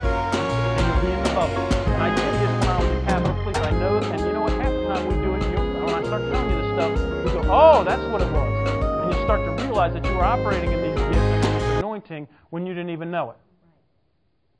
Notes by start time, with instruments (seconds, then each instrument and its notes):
Already playing: tonewheel organ C#6
0.02 upright bass F#1, grand piano A#3 C#4 F4 F#4 C#5, horn section A#3 C#4 F4 A#4, tonewheel organ A#4 F5, kick, ride
0.32 grand piano A#3 C#4 F4 F#4 A#4, horn section C#4 F4 A#4 C#5, snare, clap, ride
0.49 upright bass A#1, ride
0.63 grand piano A#3 C#4 F4 F#4 C#5
0.79 horn section C4 C5, kick, snare, clap, ride
0.94 upright bass C#2, grand piano A#3 C#4 F4 F#4 C#5, horn section A#3 C#4 F4 A#4, kick, ride
1.24 grand piano A#3 C#4 F4 F#4 D#5, snare, clap, ride
1.41 upright bass F#1, ride
1.56 grand piano A#3 C#4 F4 F#4 C#5
1.71 upright bass G1, kick, snare, clap, ride
1.87 upright bass G#1, grand piano G#2 G#3 C4 D#4 F#4 C5, horn section G#3 C4 D#4 G#4, tonewheel organ G#4 D#5 C6, kick, ride
2.16 grand piano G#3 C4 D#4 F#4 C5, snare, clap, ride
2.33 upright bass A#1, ride
2.47 grand piano G#3 C4 D#4 F#4 D#5
2.62 kick, snare, clap, ride
2.78 upright bass C2, grand piano G#3 C4 D#4 F#4 C5, kick, snare
3.07 grand piano G#3 C4 D#4 F#4 C5, clap, high tom
3.17 high tom
3.24 upright bass F#1, grand piano G#5 C6, mid tom
3.54 upright bass G1, alto saxophone A#4, grand piano F5 G#5, clap, floor tom
3.63 floor tom
3.70 upright bass G#1, grand piano G#2 G#3 D#4 F#4 C5, tonewheel organ F#3 G#3 C4 D#4 G#4, french horn section F#3 G#3 C4 D#4, alto saxophone G#4, kick, closed hi-hat
4.01 alto saxophone G#4, cross-stick, closed hi-hat
4.13 grand piano G#3 D#4 F#4, alto saxophone G4
4.17 upright bass D#2, grand piano G#4, alto saxophone G#4, closed hi-hat
4.47 grand piano G#3 D#4 F#4 C5, kick, cross-stick, closed hi-hat
4.63 upright bass D#2, alto saxophone C5, kick, closed hi-hat
4.93 grand piano G#3 D#4 F#4 G#4, cross-stick, closed hi-hat
5.09 upright bass C2, alto saxophone G#4, kick, closed hi-hat
5.25 grand piano G#3 D#4 F#4 G#4
5.41 kick, cross-stick, closed hi-hat
5.56 upright bass C#2, grand piano C#3 G#3 C#4 F4 B4, tonewheel organ F3 B3 C#4 G#4, french horn section F3 B3 C#4, alto saxophone G#4, kick, closed hi-hat
5.87 cross-stick, closed hi-hat
6.02 upright bass B1, grand piano G#3 C#4 F4 G#4, alto saxophone A#4, closed hi-hat
6.32 grand piano G#3 C#4 F4 C#5, alto saxophone G#4, kick, cross-stick, closed hi-hat
6.49 upright bass G#1, kick, closed hi-hat
6.79 grand piano G#3 C#4 F4 B4, cross-stick, closed hi-hat
6.95 upright bass D2, alto saxophone A#4, kick, closed hi-hat
7.10 grand piano G#3 C#4 F4 C#5
7.24 alto saxophone B4, kick, cross-stick, closed hi-hat
7.38 tonewheel organ A#3, alto saxophone A4 A#4
7.42 upright bass D#2, tonewheel organ D#3 G3 G4, french horn section D#3 G3 A#3, grand piano D#3 G3 C#4 D#4 A#4, kick, closed hi-hat
7.72 cross-stick, closed hi-hat
7.88 upright bass C#2, grand piano G3 C#4 D#4 C5, alto saxophone A#4, closed hi-hat
8.19 upright bass A#1, grand piano G3 C#4 D#4 C5, kick, cross-stick, closed hi-hat
8.35 upright bass G#1, grand piano G#2, french horn section F#3 G#3 A#3, tonewheel organ G#3 F#4, alto saxophone C#5, kick, closed hi-hat
8.65 grand piano G#3 C#4 F#4 A#4, cross-stick, closed hi-hat
8.81 upright bass G1, alto saxophone D#5, kick, closed hi-hat
8.99 grand piano G#3 C#4 F#4 A#4
9.11 alto saxophone C#5, kick, cross-stick, closed hi-hat
9.28 upright bass G#1, grand piano G#2 G#3 C#4 F4 C#5, french horn section F3 F4, tonewheel organ F4, kick, closed hi-hat
9.57 cross-stick, closed hi-hat
9.74 upright bass A#1, grand piano G#3 C#4 F4 C5, closed hi-hat
10.04 grand piano G#3 C#4 F4 C#5, alto saxophone C#5, kick, cross-stick, closed hi-hat
10.20 upright bass G#1, grand piano G#2, tonewheel organ D#3 F#3 C4 F#4, french horn section F#3 C4 D#4, alto saxophone C5, kick, closed hi-hat
10.51 upright bass C#2, grand piano G#3 D#4 F#4 C5, cross-stick, closed hi-hat
10.66 upright bass G1, alto saxophone C5, kick, closed hi-hat
10.82 grand piano G#3 D#4 F#4 G#4
10.96 horn section A#3 A#4, alto saxophone G#4, kick, cross-stick, closed hi-hat
11.12 upright bass G#1, grand piano G#2 G#3 C4 D#4 F#4 C5, horn section G#3 C4 D#4 G#4, tonewheel organ G#4 D#5 F#5 C6, kick, crash
11.43 grand piano G#3 C4 D#4 F#4 C5, snare, clap, ride
11.59 upright bass A#1, horn section G#3 C4 D#4 G#4, ride
11.75 grand piano G#3 C4 D#4 F#4 G#4